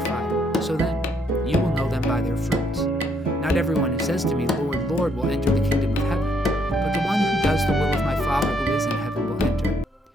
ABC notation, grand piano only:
X:1
M:4/4
L:1/8
Q:1/4=122
K:Emix
V:1 name="Grand piano"
[E,Ee] [G,GB]2 [E,Ee]2 [G,GB] [E,Ee]2 | [C,Cc]2 [E,EA] [C,Cc]2 [E,EA] [C,Cc] [C,Cc]- | [C,Cc] [E,EG]2 [C,Cc]2 [E,EG] [C,Cc]2 | [D,Dd]2 [=G,=GA] [D,Dd]2 [G,GA] [D,Dd] [D,Dd]- |
[D,Dd] [F,FA]2 [D,Dd]2 [F,FA] [D,Dd]2 |]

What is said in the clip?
fire. So then, you will know them by their fruits. Not everyone who says to me, Lord, Lord, will enter the kingdom of heaven, but the one who does the will of my Father who is in heaven will enter.